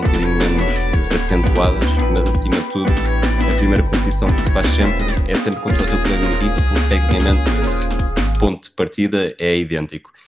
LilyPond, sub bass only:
\new Staff \with { instrumentName = "Sub bass" } { \clef bass \time 4/4 \key a \mixolydian \tempo 4 = 170 e,,2~ e,,8 d,,4 a,,8~ | a,,4 d,8 a,,4 a,,8 r4 | a,,2~ a,,8 g,,4.~ | g,,4 d,8 dis,,4 dis,,8 r4 |
dis,,2~ dis,,8 cis,4.~ | cis,4 gis,,8 dis,,4. gis,,4 | }